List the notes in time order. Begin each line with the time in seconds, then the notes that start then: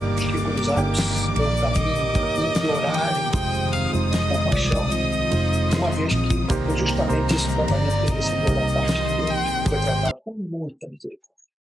Already playing: G1 G2 D#3 G3 A#3 D4 D#4 G4 A#4 D5 D6
0.17 G2 D#3 G3 A#3 D4 G4, ride, shaker
0.37 shaker
0.56 G3 A#3 D4 G4, ride
0.76 G1 A#3 D#4 G4 G5, shaker
0.96 G3 A#3 D4 G4, snare, ride, shaker
1.17 shaker
1.36 A#1 D5, ride
1.57 shaker
1.74 G2 D#3 G3 A#3 G4 D#5, kick, ride, shaker
1.95 shaker
2.14 G1 A#3 D#4 G4 C#5, kick, ride, shaker
2.23 A#4
2.35 shaker
2.54 G3 A#3 G4, snare, ride, shaker
2.74 shaker
2.93 G3 A#3 D4 G4 G5, ride
3.14 shaker
3.32 F1 C3 F3 G#3 C4 D#4 F4 G#4 C5 G5 D#6, kick, ride, shaker
3.54 shaker
3.72 C4 D#4 G#4 F5, ride, shaker
3.92 F1 G#3 D#4 F4 C5, shaker
4.11 F3 C4 D#4 G#4 D#5, snare, ride, shaker
4.34 shaker
4.51 C2 D5, kick, ride, shaker
4.72 kick, shaker
4.90 F3 C4 D#4 G#4 D#5, ride, shaker
5.12 shaker
5.30 F1 G#3 D#4 F4 C5, ride, shaker
5.53 shaker
5.69 F3 C4 D#4 G#4 C6, snare, ride, shaker
5.92 shaker
6.09 A#1 C4 D#4 G#4 D#6, ride
6.30 kick, shaker
6.48 C2 G2 C3 G3 A#3 C4 D#4 G4 C5 A#5, kick, ride, shaker
6.70 shaker
6.89 ride
7.08 C2 A#3 D#4 G4 C5, shaker
7.28 G3 A#3 D#4 G4, snare, ride, shaker
7.48 shaker
7.68 G1 D5, ride
7.90 shaker
8.06 C3 G3 A#3 D#4 G4, kick, ride, shaker
8.11 D#5
8.28 shaker
8.46 C2 A#3 D#4 G4 D#5, kick, ride, shaker
8.68 shaker
8.85 G3 A#3 D#4 G4 C6, snare, ride, shaker
9.08 shaker
9.25 A#3 D#4 G4, ride
9.30 G5
9.47 shaker
9.65 G#1 G#2 D#3 G#3 C4 D#4 G4 C5 C6, kick, ride, shaker
9.70 G5
9.85 ride, shaker
10.05 C4 D#4 G4, ride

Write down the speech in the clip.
os que cruzarem seu caminho implorarem compaixão, uma vez que justamente esse tratamento que ele recebeu da parte de Deus. Foi tratado com muita misericórdia.